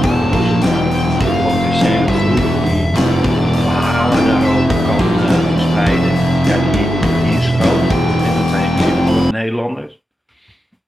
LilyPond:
<<
  \new Staff \with { instrumentName = "Lead electric guitar" } { \time 4/4 \key e \phrygian \tempo 4 = 103 a''4 g''4 f''4. e''8 | e''4 d''2 g''8 e''8~ | e''8 r8 d''4 e''2 | e''4. g''2 b''8 | }
  \new Staff \with { instrumentName = "Distorted electric guitar" } { \clef bass \time 4/4 \key e \phrygian <e, b, e>8 <ais, f ais>8 <e, b, e>4 <f, c f>4. <g, d g>8 | <e, b, e>8 <e, b,>8 <f, c f>8 <e, b, e>4. <f, c f>4 | <e, b, e>8 <ais, f ais>8 <e, b, e>4 <f, c f>4. <g, d g>8 | <e, b, e>8 <e, b,>8 <f, c f>8 <e, b, e>4. <f, c f>4 | }
  \new Staff \with { instrumentName = "Fingered electric bass" } { \clef bass \time 4/4 \key e \phrygian e,,8 ais,,8 e,,4 f,,4. g,,8 | e,,8 e,,8 f,,8 e,,4. f,,4 | e,,8 ais,,8 e,,4 f,,4. g,,8 | e,,8 e,,8 f,,8 e,,4. f,,4 | }
  \new DrumStaff \with { instrumentName = "Drums" } \drummode { \time 4/4 <hho bd>8 <hho bd>8 <hho sn>8 hho16 sn16 <hho bd>8 hho8 <hho sn>8 <hho bd>8 | <hho bd>8 hho8 <hho sn>8 <hho bd>8 hho8 hho8 <hho sn>8 hho8 | <hho bd>8 <hho bd>16 sn16 <hho sn>8 hho8 <hho bd>8 hho8 <hho sn>8 <hho bd>8 | <hho bd>8 hho8 <hho sn>8 <hho bd>16 sn16 hho8 hho8 <hho sn>8 hho8 | }
>>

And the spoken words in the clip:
Dus ja, de, de potentiële groep die verhalen daarover kan uh, verspreiden, ja, die, die is groot. En dat zijn in principe alle Nederlanders.